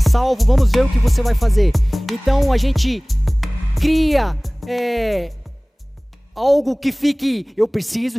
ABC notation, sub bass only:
X:1
M:4/4
L:1/16
Q:"Swing 16ths" 1/4=89
K:Cmix
V:1 name="Sub bass" clef=bass
z2 G,,,3 G,,,3 G,,,2 G,,, z2 G,,,3 | z2 G,,,3 G,,,3 G,,,2 G,,, z2 G,,,3 | z2 G,,,3 G,,,3 G,,,2 G,,,3 G,, z2 |]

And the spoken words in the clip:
salvo, vamos ver o que você vai fazer. Então a gente cria é, algo que fique, eu preciso